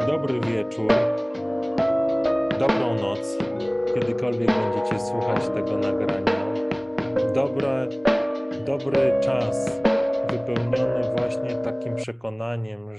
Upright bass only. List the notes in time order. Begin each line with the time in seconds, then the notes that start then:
0.01 G1
1.35 G1
1.79 C#2
3.41 B1
3.58 G#1
4.92 G#1
5.37 C2
6.99 A#1
7.16 G1
8.51 G1
8.95 C#2
10.57 B1
10.74 C2
11.18 C2
11.64 C3